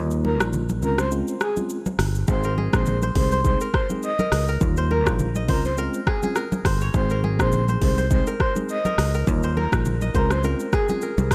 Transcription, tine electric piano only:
Already playing: G3 A#3 D#4 F4
0.40 G3 A#3 D#4 F4
0.82 G#3 C4 C#4 F4
1.11 G#3 C4 C#4 F4
1.56 G#3 C4 C#4 F4
2.28 G#3 C4 D#4 G#4
2.73 G#3 C4 D#4 G#4
3.15 G#3 C4 D#4 G#4
3.44 G#3 C4 D#4 G#4
3.89 G#3 C4 D#4 G#4
4.61 G3 A#3 D#4 F4
5.06 G3 A#3 D#4 F4
5.48 G#3 C4 C#4 F4
5.77 G#3 C4 C#4 F4
6.22 G#3 C4 C#4 F4
6.94 G#3 C4 D#4 G#4
7.39 G#3 C4 D#4 G#4
7.81 G#3 C4 D#4 G#4
8.10 G#3 C4 D#4 G#4
8.55 G#3 C4 D#4 G#4
9.27 G3 A#3 D#4 F4
9.72 G3 A#3 D#4 F4
10.14 G#3 C4 C#4 F4
10.43 G#3 C4 C#4 F4
10.89 G#3 C4 C#4 F4

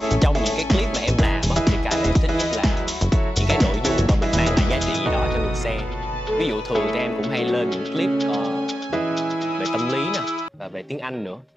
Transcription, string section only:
Already playing: C#4 A4 G#5
1.19 E4
1.65 D#5
2.88 F#4
3.34 E5
3.43 A5
4.09 E4
4.42 D#6
4.53 G#5
5.28 B4
5.82 A5
6.75 C#4
7.15 A3
7.57 G#5
8.93 E4
9.41 D#6

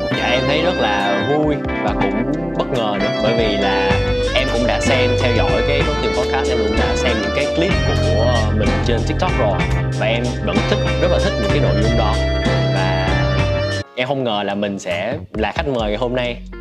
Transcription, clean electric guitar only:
0.11 C3 A#3 D4 E4
1.05 A#3 D4 E4
1.69 A#3 D4 E4
2.00 C3 A#3 D4 E4
2.94 A#3 D4 E4
3.26 C3 A#3 D4 E4
3.90 G3 B3 F4 A4
4.83 B3 F4 A4
5.48 B3 F4 A4
5.79 G3 B3 F4 A4
6.74 B3 F4 A4
7.05 G3 B3 F4 A4
7.69 F3 A3 D#4 G4
8.63 A3 D#4 G4
9.27 A3 D#4 G4
9.59 F3 A3 D#4 G4
10.53 A3 D#4 G4
10.86 F3 A3 D#4 G4
11.49 C3 E3 A#3 D4
12.42 E3 A#3 D4
13.07 E3 A#3 D4
13.38 C3 E3 A#3 D4

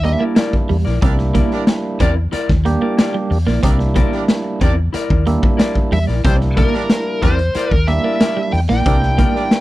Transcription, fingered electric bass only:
Already playing: D#2
0.70 E2
0.87 A#1
1.02 C2
2.00 E2
2.33 muted fingered electric bass stroke
2.49 D#2
3.31 E2
3.47 A#1
3.63 C2
4.61 E2
4.94 muted fingered electric bass stroke
5.10 D#2
5.92 E2
6.08 A#1
6.25 C2
7.22 E2
7.55 muted fingered electric bass stroke
7.71 D#2
8.53 E2
8.69 A#1
8.86 C2

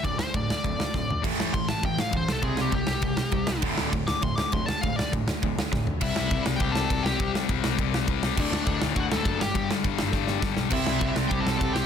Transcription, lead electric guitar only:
0.04 D5
0.19 C5
0.36 D5
1.54 C6
1.68 A5
1.85 G5
2.00 F5
2.17 C5
2.32 A4
2.44 G#4
2.61 G4
2.75 G4
4.07 D6
4.23 C6
4.35 D6
4.53 C6
4.66 A5
4.81 F5
4.96 D5
6.02 E4 E5
6.56 G5
6.61 G4
6.72 A5
6.76 A4
7.03 G4 G5
8.39 D4 D5
8.97 F#4 F#5
9.13 A4 A5
9.40 G4 G5
10.73 E4 E5
11.28 G4 G5
11.40 A5
11.45 A4
11.73 G4 G5

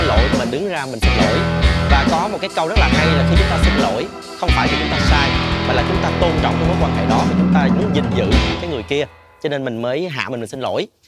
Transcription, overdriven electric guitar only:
Already playing: E2
0.17 G2
1.02 B2
1.19 E2
1.62 E2
1.90 G2
2.76 B2
2.93 E2
3.36 E2
3.63 G2
4.48 B2
4.65 D3
4.93 E2
5.08 E2 B2 E3
8.31 E2 B2
8.36 E3

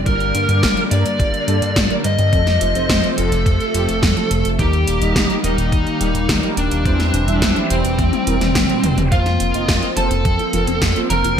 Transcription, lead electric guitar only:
0.06 A#4
0.91 D5
2.05 D#5
3.18 A4
4.59 G4
5.44 D#4
6.57 D4
7.70 C4
9.12 F4
9.97 A4
11.10 A#4

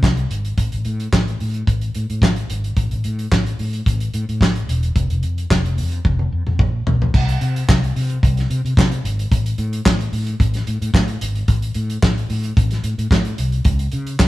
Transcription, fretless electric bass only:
0.03 C2
0.31 G#1
0.58 A1
0.73 A1
0.85 A2
1.13 A1
1.41 A2
1.68 A1
1.96 A2
2.10 A2
2.22 A1
2.50 G#1
2.77 A1
2.91 A1
3.05 A2
3.32 A1
3.59 A2
3.86 A1
4.14 A2
4.29 A2
4.41 A1
4.69 E1
4.96 F1
5.10 F1
5.23 F2
5.51 F1
5.77 F2
6.05 F1
6.32 F2
6.47 F2
6.59 A#1
6.87 B1
7.14 C2
7.41 C3
7.69 C2
7.96 C3
8.23 C2
8.50 C3
8.65 C3
8.77 C3
9.04 G#1
9.31 A1
9.58 A2
9.86 A1
10.12 A2
10.40 A1
10.68 A2
10.81 A2
10.94 A2
11.21 G#1
11.48 A1
11.75 A2
12.03 A1
12.30 A2
12.57 A1
12.84 A2
12.98 A2
13.11 A2
13.38 C2
13.65 C#2
13.93 C#3
14.20 C#2

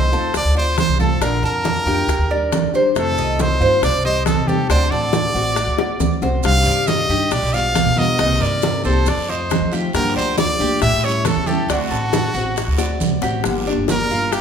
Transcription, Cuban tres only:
Already playing: D#5
0.13 A4
0.57 D5
1.00 A4
1.22 D4
1.44 A5
1.87 G4
2.31 D5
2.75 C5
3.18 D#5
3.62 C5
4.05 D#5
4.49 A4
4.71 D4
4.92 A4
5.36 F#4
5.79 D5
6.22 C5
6.66 D5
7.10 G4
7.54 D5
7.97 A#4
8.19 D#4
8.41 A#4
8.85 A4
9.30 D#5
9.73 G4
10.16 D5
10.60 G4
11.04 C#5
11.47 A4
11.70 D4
11.91 A4
12.35 F#4
12.78 D5
13.23 G4
13.67 D4
14.11 F4

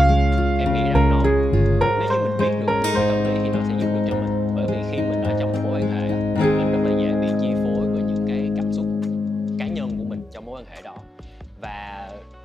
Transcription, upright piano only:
Already playing: F5
0.95 A#4
1.24 G#4
1.81 A#4
2.10 C5
2.40 C5
2.68 A#4
2.95 C5
6.41 G#4

